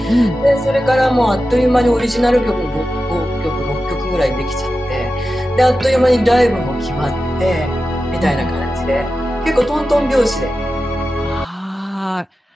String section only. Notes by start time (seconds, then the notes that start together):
Already playing: A4 C#5 B5
0.10 F#5
2.01 F#5 C#6
3.91 G#5
5.82 G#4 E5 F#5 B5
7.72 G#5
9.63 C#5 C#6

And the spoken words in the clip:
うん。で、それからもうあっという間にオリジナル曲 5, 5曲、6曲ぐらいできちゃって、で、あっという間にライブも決まって、みたいな感じで、結構トントン拍子で。ああ。